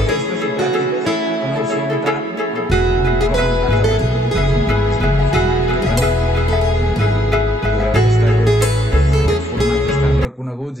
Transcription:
Already playing: string section E3 A3 C#4
0.09 ukulele E4 G#4 C#5, steel-string acoustic guitar G#4
0.40 ukulele E4 G#4 A4 C#5
0.58 ukulele E4 G#4 A4, steel-string acoustic guitar F#4
0.73 ukulele E4 G#4 A4 C#5
1.05 steel-string acoustic guitar E4, ukulele E4 G#4 A4 C#5
1.56 ukulele E4 G#4 A4
1.70 ukulele E4 G#4 A4 C#5
1.90 ukulele E4 G#4 A4
2.06 ukulele E4 G#4 A4 C#5
2.37 ukulele E4 G#4 A4 C#5
2.55 ukulele E4 G#4 A4
2.69 upright bass E1, string section E3 B3 G#4, ukulele E4 G#4 B4, steel-string acoustic guitar F#4
2.73 ukulele E5
3.04 ukulele E4 G#4 B4 E5
3.21 ukulele E4 G#4 E5, steel-string acoustic guitar G#4
3.34 ukulele G#4 B4, steel-string acoustic guitar B4
3.38 ukulele E4 E5
3.69 upright bass G#1, ukulele E4 G#4 B4
3.73 ukulele E5
3.84 steel-string acoustic guitar A4
3.88 ukulele E4 G#4 E5
3.99 upright bass B1, steel-string acoustic guitar G#4
4.31 upright bass F#1, steel-string acoustic guitar G#4, ukulele B4
4.36 ukulele E4 G#4 E5
4.67 upright bass G#1, ukulele E4 G#4 B4 E5
5.00 upright bass F#1, ukulele E4 G#4 B4 E5
5.19 ukulele E4 G#4 E5
5.33 upright bass E1, ukulele E4 G#4 B4 E5, steel-string acoustic guitar F#4
5.68 ukulele E4 G#4 B4 E5
5.82 upright bass E1, steel-string acoustic guitar G#4, ukulele E5
5.87 ukulele E4 G#4
5.97 steel-string acoustic guitar B4
6.01 ukulele E4 G#4 B4 E5
6.34 ukulele E4 G#4 B4 E5
6.48 steel-string acoustic guitar A4
6.53 ukulele E4 G#4 E5
6.61 steel-string acoustic guitar G#4
6.96 upright bass G#1, ukulele E4 B4, steel-string acoustic guitar G#4
7.00 ukulele G#4 E5
7.32 ukulele E4 G#4 B4 E5
7.62 upright bass G#1, ukulele E4 G#4 B4 E5
7.80 ukulele E4 G#4 E5
7.94 upright bass A1, string section E3 A3 C#4, ukulele E4 G#4 A4 C#5, steel-string acoustic guitar F#4
8.27 ukulele E4 G#4 A4 C#5
8.46 ukulele E4 G#4 A4, steel-string acoustic guitar G#4
8.61 ukulele E4 G#4 A4 C#5, steel-string acoustic guitar B4
8.92 upright bass C#2, ukulele E4 G#4 A4 C#5
9.12 ukulele E4 G#4, steel-string acoustic guitar A4
9.25 upright bass E2, steel-string acoustic guitar G#4
9.57 upright bass B1, ukulele E4 G#4 C#5, steel-string acoustic guitar G#4
9.88 upright bass C#2, ukulele E4 G#4 C#5
10.21 ukulele C#5

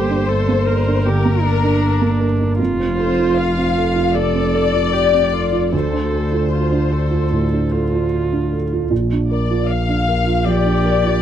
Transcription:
Already playing: double bass G1, felt piano G2 A#3 A4, viola G4, violin section C5
0.10 felt piano D4
0.29 viola A4
0.48 felt piano A#3
0.67 felt piano A4, viola A#4
0.87 felt piano D4
1.05 felt piano D3, viola G4, violin section A#4
1.25 felt piano A#3
1.44 viola D4, felt piano A#4
1.63 felt piano D4
2.02 felt piano A#3
2.20 felt piano A#4
2.40 felt piano D4
2.59 double bass F1, felt piano F2, viola F4
2.79 felt piano C4
2.98 felt piano A4, violin section C5
3.19 felt piano F4
3.37 violin section F5
3.58 felt piano C4
3.77 felt piano A4
3.96 felt piano F4
4.14 felt piano C3, viola A4, violin section D5
4.34 felt piano C4
4.54 felt piano A4
4.74 felt piano F4
4.93 viola G4
5.13 felt piano C4
5.33 viola F4, felt piano A4
5.52 felt piano F4
5.72 felt piano D2, double bass D2, viola A4, violin section C5
5.93 felt piano D4
6.12 felt piano A4
6.32 felt piano F4
6.52 viola F4
6.72 felt piano D4
6.91 felt piano A4, viola A4
7.11 felt piano F4
7.31 felt piano A2
7.52 felt piano D4
7.72 viola F4, felt piano A4
7.92 felt piano F4
8.32 felt piano D4
8.52 felt piano A4
8.73 felt piano F4
8.91 double bass A#1, felt piano A#2
9.12 felt piano D4
9.31 felt piano A#4, violin section D5
9.51 felt piano F4
9.69 violin section F5
9.89 felt piano D4
10.08 felt piano A#4
10.27 felt piano F4
10.46 felt piano F3, viola G4, violin section D5
10.65 felt piano D4
10.85 felt piano A#4
11.04 felt piano F4

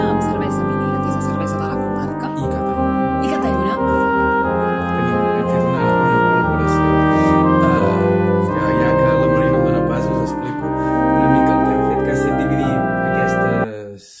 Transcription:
Already playing: bass trombone F1, trombone G#3, french horn C4, trumpet G#4
0.00 flugelhorn D#4
0.33 bass trombone G1, trombone G3, french horn C4, flugelhorn D4, trumpet G4
1.02 flugelhorn D4
1.37 flugelhorn C4
1.71 bass trombone G1, trombone G3, french horn B3, flugelhorn D4
2.07 flugelhorn D#4
2.41 bass trombone D#2, trombone G3, flugelhorn C4, french horn C4, trumpet G4
2.75 bass trombone D#2, trombone G3, french horn C4, flugelhorn C4
3.09 bass trombone D#2, trombone G3, french horn C4, flugelhorn C4
3.43 bass trombone D#2, trombone G3, french horn C4, flugelhorn C4, trumpet C5
3.77 bass trombone D#2, trombone G3, french horn C4, flugelhorn C4, trumpet A#4
4.10 bass trombone D#2, trombone G3, french horn C4, flugelhorn C4
4.43 bass trombone F2, trombone F3, french horn G#3, flugelhorn C4, trumpet G#4
4.77 bass trombone F2, trombone F3, french horn G#3, flugelhorn C4
5.10 bass trombone F2, trombone F3, french horn G#3, flugelhorn C4
5.44 bass trombone F2, trombone F3, french horn G#3, flugelhorn C4, trumpet C5
5.77 bass trombone A#1, trombone F3, french horn G#3, flugelhorn D4, trumpet A#4
6.10 bass trombone A#1, trombone F3, french horn G#3, flugelhorn D4
6.43 bass trombone D#2, trombone D#3, french horn G3, flugelhorn D#4, trumpet G4
7.11 bass trombone F2
7.44 trumpet C5
7.78 bass trombone G2, trombone F3, french horn G3, flugelhorn D4, trumpet B4
8.48 bass trombone C2, trombone D#3, french horn G3, flugelhorn D#4, trumpet C5
9.19 flugelhorn G4
9.55 flugelhorn F4
9.90 flugelhorn D#4
10.27 flugelhorn D4
10.60 bass trombone C2, french horn G3, trombone C4, flugelhorn D#4, trumpet G5
10.95 french horn A#3
11.30 french horn C4
11.64 flugelhorn G#4
11.96 trombone C4, french horn D4, flugelhorn G4, trumpet G5
12.30 french horn D#4, trumpet F5
12.63 bass trombone A#1, french horn G3, trombone C4, flugelhorn G4, trumpet E5

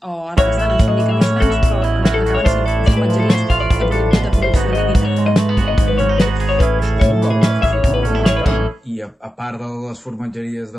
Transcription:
0.37 fingered electric bass A1, clean electric guitar A2 C#4 E4 F#4 C#5, kick, closed hi-hat
0.57 clean electric guitar E4 E5, closed hi-hat
0.70 clean electric guitar F#4
0.80 fingered electric bass A2, clean electric guitar C#5, kick, snare, closed hi-hat
0.88 clean electric guitar D#5
0.99 clean electric guitar E3, closed hi-hat
1.09 clean electric guitar E5
1.20 clean electric guitar C#4 C#5, snare, closed hi-hat
1.40 fingered electric bass A1, clean electric guitar F#4 A4, kick, closed hi-hat
1.50 clean electric guitar E5
1.62 fingered electric bass A1, clean electric guitar E2, kick, closed hi-hat
1.72 clean electric guitar C#5
1.82 clean electric guitar E4 D#5, closed hi-hat
2.03 clean electric guitar A2 C#4 E4 F#4 C#5, snare, closed hi-hat
2.14 clean electric guitar A4
2.26 clean electric guitar F#4, closed hi-hat
2.35 clean electric guitar C#5
2.44 fingered electric bass A1, clean electric guitar A2 A3 D4 F4 C5, kick, closed hi-hat
2.66 clean electric guitar E4 A4, closed hi-hat
2.86 fingered electric bass A2, clean electric guitar D5, kick, snare, closed hi-hat
2.97 clean electric guitar B4
3.09 clean electric guitar F3, closed hi-hat
3.19 clean electric guitar A4
3.29 clean electric guitar A3 C5, snare, closed hi-hat
3.50 fingered electric bass A1, clean electric guitar F4 F5, kick, closed hi-hat
3.60 clean electric guitar D5
3.70 fingered electric bass A1, clean electric guitar A2, kick, closed hi-hat
3.81 clean electric guitar B4
3.91 clean electric guitar D4 A4, closed hi-hat
4.11 clean electric guitar B2 C5, snare, closed hi-hat
4.22 clean electric guitar B4
4.32 fingered electric bass G1, clean electric guitar A2, kick, closed hi-hat
4.43 clean electric guitar C5
4.54 fingered electric bass G#1, clean electric guitar G#2 B3 D#4 F#4 B4, kick, closed hi-hat
4.73 clean electric guitar D#5, closed hi-hat
4.78 clean electric guitar F#4
4.93 fingered electric bass G#2, clean electric guitar B4, kick, closed hi-hat
5.05 clean electric guitar C#5
5.16 clean electric guitar G#3, closed hi-hat
5.26 clean electric guitar D#5
5.36 clean electric guitar A3 B4, snare, closed hi-hat
5.49 clean electric guitar B3
5.57 fingered electric bass G#1, clean electric guitar F#4 G#4, kick, closed hi-hat
5.68 clean electric guitar D#5
5.78 fingered electric bass G#1, clean electric guitar G#2, kick, closed hi-hat
5.88 clean electric guitar B4
5.98 clean electric guitar C#4 C#5, closed hi-hat
6.09 clean electric guitar D#4
6.18 clean electric guitar G#2 B3 D#4 F#4 B4, snare, closed hi-hat
6.28 clean electric guitar G#4
6.40 clean electric guitar G#4, closed hi-hat
6.49 clean electric guitar C#5
6.59 fingered electric bass A1, clean electric guitar A2 C#4 E4 G#4 B4, kick, closed hi-hat
6.79 clean electric guitar G#4 A4, snare, closed hi-hat
7.00 fingered electric bass A2, clean electric guitar C#5, kick, snare, closed hi-hat
7.10 clean electric guitar A4
7.22 clean electric guitar E3, snare, closed hi-hat
7.30 clean electric guitar G#4
7.41 clean electric guitar C#4 B4, snare, closed hi-hat
7.62 fingered electric bass A1, clean electric guitar G#4 E5, kick, closed hi-hat
7.73 clean electric guitar C#5
7.83 fingered electric bass A1, clean electric guitar E2, kick, closed hi-hat
7.94 clean electric guitar B4
8.03 clean electric guitar C#4 A4, closed hi-hat
8.15 clean electric guitar E4
8.23 clean electric guitar A2 C#4 E4 G#4 C#5, snare, closed hi-hat
8.37 clean electric guitar B4
8.45 fingered electric bass A1, clean electric guitar A2 E3 C#4 E4 A4, kick, crash
8.49 clean electric guitar G#4

